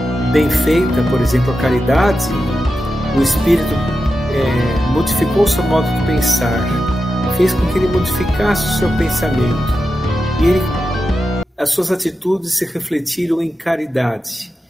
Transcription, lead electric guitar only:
0.00 0.86 F5 medium
0.93 1.27 D#5 medium
1.30 1.63 C#5 medium
1.65 1.73 B4 medium
1.98 2.50 C#5 medium
2.50 2.67 D#5 medium
2.68 3.03 D5 medium
3.05 3.39 C5 medium
3.41 3.56 D5 medium
3.58 4.10 D#5 medium
4.11 4.45 D5 medium
4.47 5.35 C5 medium
5.35 5.50 D5 medium
5.52 6.58 F#5 medium
6.58 6.91 D#5 medium
6.92 7.26 D#5 medium
7.29 7.62 C#5 medium
7.62 8.14 D#5 medium
8.15 8.34 G#5 medium
8.34 9.40 F#5 loud
9.39 9.72 D#5 medium
9.75 10.08 D5 medium
10.10 10.40 C5 medium
10.43 10.96 D5 medium
10.94 11.11 G5 medium
11.11 11.43 F5 medium

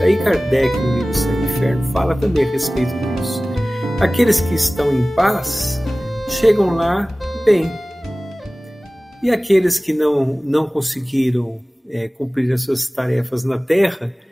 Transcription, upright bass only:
0.00 0.32 F2 medium
0.33 0.46 E2 medium
0.46 0.59 D2 medium
0.60 0.72 C2 medium
0.74 1.13 D2 medium
1.14 1.53 A1 medium
1.54 1.93 B1 medium
1.94 2.34 C2 medium
2.35 2.59 D2 medium
2.62 muted upright bass stroke soft
2.75 3.15 F2 medium
3.17 3.56 G2 medium
3.57 3.96 A2 medium
3.98 4.37 F2 medium
4.38 4.77 E2 medium
4.79 5.19 D2 medium
5.21 5.60 C2 medium
5.60 6.00 B1 medium
6.01 6.17 A1 medium
6.15 6.28 F1 medium
6.29 6.41 D1 medium
6.42 6.81 C2 medium
6.83 7.22 C#2 medium
7.22 7.47 D2 medium
7.49 muted upright bass stroke soft
7.62 8.02 E2 medium
8.03 8.43 G2 medium
8.44 8.83 A2 medium
8.84 8.97 F2 medium
8.97 9.11 D2 medium
9.11 9.24 C2 medium
9.24 9.64 E2 medium
9.66 10.05 D2 medium
10.05 10.45 F2 medium
10.46 10.86 F1 medium
10.87 11.27 A1 medium
11.28 11.68 B1 medium
11.69 11.83 C2 medium
11.83 11.95 A1 soft
11.96 12.08 F1 medium

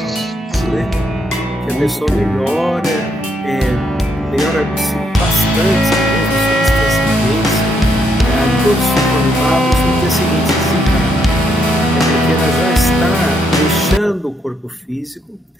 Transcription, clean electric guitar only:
0.00 0.92 E2 medium
0.00 0.54 G3 medium
0.00 0.92 B3 medium
0.00 0.15 E4 medium
0.16 1.31 E4 medium
0.55 2.08 G3 medium
0.93 1.69 B3 medium
1.32 2.08 E4 medium
1.70 2.08 B3 medium
2.08 4.00 G2 medium
2.46 3.22 G4 medium
2.85 3.99 D4 medium
3.24 4.37 G4 medium
3.63 5.15 B3 medium
4.01 4.76 D4 medium
4.38 5.15 G4 medium
4.77 5.15 D4 medium

